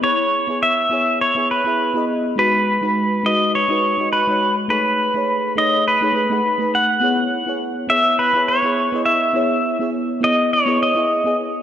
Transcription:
X:1
M:4/4
L:1/16
Q:"Swing 16ths" 1/4=103
K:C#m
V:1 name="Pedal steel guitar"
c4 e4 c2 B4 z2 | B6 d2 c4 B3 z | B6 d2 B6 f2- | f4 z2 e2 B2 c4 e2- |
e4 z2 d2 c2 d4 z2 |]
V:2 name="FM electric piano"
[B,EGc]3 [B,EGc]3 [B,EGc]3 [B,EGc]2 [B,EGe]2 [B,EGd]3 | [G,DFB]3 [G,DFB]3 [G,DFB]3 [G,DFB]2 [G,DFd]2 [G,DFc]3 | [A,DGc]3 [A,DGc]3 [A,DGc]3 [A,DGc] [A,DGB] [A,DGf] z [A,DGB]3 | [B,EGc]3 [B,EGc]3 [B,EGc]3 [B,EGc]2 [B,EGe]2 [B,EGd]3 |
[B,EGc]3 [B,EGc]3 [B,EGc]3 [B,EGc]2 [B,EGe]2 [B,EGd]3 |]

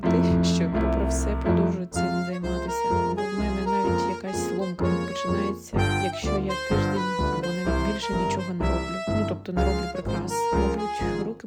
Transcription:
X:1
M:4/4
L:1/16
Q:1/4=126
K:F
V:1 name="Bandoneon"
z16 | [K:Fm] f3 d c2 B4 A4 B2- | B3 A3 c2 d6 z2 | g3 =e =d2 c4 =B4 c2- |
c3 B3 c2 =e6 z2 | f3 d c2 B4 A4 z2 |]
V:2 name="Grand piano" clef=bass
[F,,C,F,A,E]6 [C,,C,F,A,E]6 [F,,C,F,A,E]2 z2 | [K:Fm] [F,,C,F,A,F]2 z2 [C,,C,F,A,F]2 z2 [F,,C,F,A,F]2 z2 [C,,C,F,A,F]2 z2 | [F,,D,F,A,B,F]2 z2 [F,,D,F,A,B,F]2 z2 [F,,D,F,A,B,F]2 z2 [F,,D,F,A,B,F]2 z2 | [G,,,G,,=D,G,=B,F]2 z2 [=D,,D,G,B,F]2 z2 [G,,,G,,D,G,B,F]2 z2 [D,,D,G,B,F]2 z2 |
[C,,C,=E,G,=E]2 z2 [G,,,G,,C,E,G,E]2 z2 [C,,C,E,G,E]2 z2 [G,,,G,,C,E,G,E]2 z2 | [D,,D,F,A,F]2 z2 [A,,,A,,D,F,A,F]2 z2 [D,,D,F,A,F]2 z2 [A,,,A,,D,F,A,F]2 z2 |]
V:3 name="Double bass" clef=bass
F,,6 C,,6 F,,2 z2 | [K:Fm] F,,2 z2 C,,2 z2 F,,2 z2 C,,2 z2 | F,,2 z2 F,,2 z2 F,,2 z2 F,,2 z2 | G,,,2 z2 =D,,2 z2 G,,,2 z2 D,,2 z2 |
C,,2 z2 G,,,2 z2 C,,2 z2 G,,,2 z2 | D,,2 z2 A,,,2 z2 D,,2 z2 A,,,2 z2 |]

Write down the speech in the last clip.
те, що, попри все, продовжую цим займатися, бо в мене навіть якась сломка починається, якщо я тиждень або навіть більше нічого не роблю. Ну тобто не роблю прикрас. Мабуть, руки